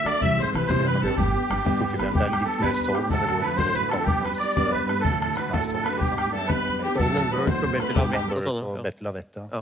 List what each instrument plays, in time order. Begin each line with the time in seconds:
0.04 upright bass D2, steel-string acoustic guitar D3 A3 D4 F#4, accordion D5, fiddle D5, bodhran
0.20 upright bass C2, steel-string acoustic guitar C3 E3 G3 C4 G4, accordion E5, fiddle E5, bodhran
0.38 steel-string acoustic guitar G3 C4 G4, accordion C5, fiddle C5
0.52 upright bass C2, steel-string acoustic guitar E3 G3 C4, accordion B4 C5, fiddle B4, bodhran
0.57 steel-string acoustic guitar G4
0.67 upright bass C3, steel-string acoustic guitar C3 E3 G3 C4 G4, accordion C5, fiddle C5, bodhran
0.85 steel-string acoustic guitar E3 G3 C4, accordion B4, fiddle B4
0.90 steel-string acoustic guitar G4
1.01 upright bass A1, steel-string acoustic guitar G4, fiddle A4, accordion A4
1.06 steel-string acoustic guitar G3 C4
1.15 upright bass G1, steel-string acoustic guitar G3, accordion G4, fiddle G4, bodhran
1.20 steel-string acoustic guitar B3 D4 G4
1.34 steel-string acoustic guitar B3 D4 G4
1.49 upright bass G1, steel-string acoustic guitar G3 B3 D4 G4, bodhran
1.64 upright bass G2, steel-string acoustic guitar G3 B3 D4 G4, bodhran
1.81 steel-string acoustic guitar G3 B3 D4 G4
1.97 upright bass G1, steel-string acoustic guitar D4 G4, accordion B4, bodhran
2.01 steel-string acoustic guitar B3
2.11 steel-string acoustic guitar G3 B3 D4 G4, accordion G4
2.15 bodhran
2.31 accordion G4, bodhran
2.44 steel-string acoustic guitar G3 B3 D4 G4, accordion A4
2.60 steel-string acoustic guitar G3 B3 D4 G4, accordion B4, bodhran
2.74 accordion B4
2.81 accordion B4, bodhran
2.92 steel-string acoustic guitar B3 D4 G4, accordion G4, bodhran
3.09 steel-string acoustic guitar D2 A2 D3 A3 D4 F#4, accordion A4, bodhran
3.29 bodhran
3.41 steel-string acoustic guitar D3 A3 D4 F#4, accordion B4
3.56 steel-string acoustic guitar D2 A2 D3 A3 D4 F#4, accordion C5, bodhran
3.74 accordion B4, bodhran
3.89 steel-string acoustic guitar F#4, accordion A4, bodhran
3.93 steel-string acoustic guitar D3 A3 D4
4.04 steel-string acoustic guitar G3 B3 D4, accordion G4, bodhran
4.08 steel-string acoustic guitar G4
4.24 accordion B4, bodhran
4.38 steel-string acoustic guitar G3 B3, accordion D5
4.43 steel-string acoustic guitar D4 G4
4.54 steel-string acoustic guitar G3 B3 D4 G4, accordion D5, bodhran
4.71 accordion B4, bodhran
4.86 steel-string acoustic guitar D4 G4, accordion B4, bodhran
4.91 steel-string acoustic guitar B3
5.00 steel-string acoustic guitar D2 A2, accordion A4
5.05 steel-string acoustic guitar D3 A3 D4 F#4, bodhran
5.20 accordion A4, bodhran
5.35 steel-string acoustic guitar D3 A3 D4, accordion B4, bodhran
5.39 steel-string acoustic guitar F#4
5.52 steel-string acoustic guitar D2 A2 D3 A3 D4 F#4, accordion A4, bodhran
5.68 accordion A4, bodhran
5.73 accordion A4
5.83 steel-string acoustic guitar A3 F#4, accordion B4, bodhran
5.88 steel-string acoustic guitar D3 D4
5.98 steel-string acoustic guitar G3 B3, accordion G4, fiddle G4, bodhran
6.03 steel-string acoustic guitar D4 G4
6.16 accordion G4, fiddle G4, bodhran
6.31 steel-string acoustic guitar G3 B3, accordion A4, fiddle A4
6.37 steel-string acoustic guitar D4 G4
6.46 accordion B4, fiddle B4, bodhran
6.51 steel-string acoustic guitar G3 B3 D4 G4
6.68 bodhran
6.82 accordion G4, fiddle G4, steel-string acoustic guitar G4
6.86 steel-string acoustic guitar B3 D4
6.96 accordion A4, fiddle A4
7.00 steel-string acoustic guitar D2 A2 F#3 A3 D4 F#4, bodhran
7.17 bodhran
7.31 steel-string acoustic guitar F#3 A3 D4, accordion B4, fiddle B4
7.36 steel-string acoustic guitar F#4
7.46 steel-string acoustic guitar D2 A2 F#3 A3 D4 F#4, fiddle C5, accordion C5, bodhran
7.65 bodhran
7.80 steel-string acoustic guitar A3 D4 F#4, fiddle B4, accordion B4, bodhran
7.84 steel-string acoustic guitar F#3
7.93 steel-string acoustic guitar G3 B3 D4, accordion G4 A4, fiddle G4, bodhran
7.97 steel-string acoustic guitar G4
8.12 accordion G4, fiddle G4, bodhran
8.26 steel-string acoustic guitar G3 B3 D4 G4, accordion A4, fiddle A4